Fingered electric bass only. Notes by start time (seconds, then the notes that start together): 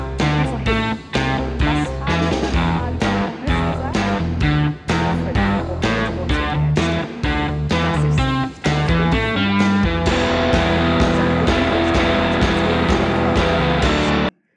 Already playing: C2
0.20 D2
0.44 C2
0.66 A2
0.91 muted fingered electric bass stroke
1.15 C2
1.39 C2
1.60 D2
1.87 C2
2.09 E2
2.32 C2
2.54 E1
2.79 E1
3.02 G1
3.48 E1
3.72 E1
3.95 G1
4.18 E1
4.42 D2
4.65 muted fingered electric bass stroke
4.87 E1
5.11 E1
5.35 G1
5.58 E1
5.83 A1
6.07 E1
6.29 D2
6.55 D2
6.78 E2
7.02 muted fingered electric bass stroke
7.24 D2
7.48 D2
7.71 E2
7.94 D2
8.19 C3
8.41 muted fingered electric bass stroke
8.66 D2
8.89 E2
9.13 A2
9.35 G2
9.84 E2
10.06 E1
10.30 E1
10.53 E1
11.00 E1
11.47 E1
11.72 E1
11.95 E1
12.18 E1
12.42 E1
12.89 E1
13.36 E1
13.59 C#2
13.83 D2
14.07 D2